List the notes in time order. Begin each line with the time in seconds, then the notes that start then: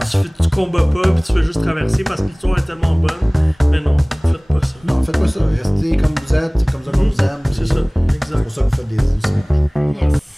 0.01 cajon slap
0.14 G2, cajon slap
0.27 cajon slap
0.40 E2, cajon slap
0.52 cajon bass
0.65 cajon slap
0.78 D2, cajon bass
0.91 cajon slap
1.04 E2, cajon slap
1.16 cajon slap
1.29 A1
1.42 cajon slap
1.55 A1, cajon slap
1.68 cajon slap
1.80 A1, cajon slap
1.94 cajon bass
2.06 cajon slap
2.19 G1, cajon slap
2.32 cajon slap
2.44 E1, cajon slap
2.57 cajon bass
2.70 cajon slap
2.83 E2, cajon bass
2.96 cajon slap
3.09 cajon slap
3.21 A1, cajon slap
3.35 D#2, cajon bass
3.47 cajon slap
3.60 D2, cajon bass
3.73 cajon slap
3.86 D2, cajon slap
3.99 cajon bass
4.11 cajon slap
4.24 E2, cajon slap
4.37 cajon slap
4.50 D2, cajon slap
4.63 cajon bass
4.76 cajon slap
4.88 C2, cajon bass
5.01 cajon slap
5.14 D2, cajon slap
5.27 cajon slap
5.39 G#1
5.53 cajon slap
5.65 G1, cajon slap
5.78 cajon slap
5.91 G1, cajon slap
6.04 cajon bass
6.17 cajon slap
6.29 B1, cajon slap
6.42 cajon slap
6.55 A1, cajon slap
6.68 cajon bass
6.81 cajon slap
6.93 G1, cajon bass
7.06 cajon slap
7.19 G2, cajon slap
7.32 cajon slap
7.45 G1, cajon bass
7.57 F1, cajon slap
7.70 E1, cajon bass
7.83 cajon slap
7.96 E1, cajon slap
8.09 cajon bass
8.22 cajon slap
8.34 A1, cajon slap
8.47 cajon slap
8.60 G1, cajon slap
8.73 cajon bass
8.86 cajon slap
8.98 E1, cajon bass
9.11 cajon slap
9.24 G1, cajon slap
9.37 cajon slap
9.50 D2
9.63 cajon slap
9.75 D2, cajon slap
9.88 cajon slap
10.01 D2, cajon slap
10.14 cajon bass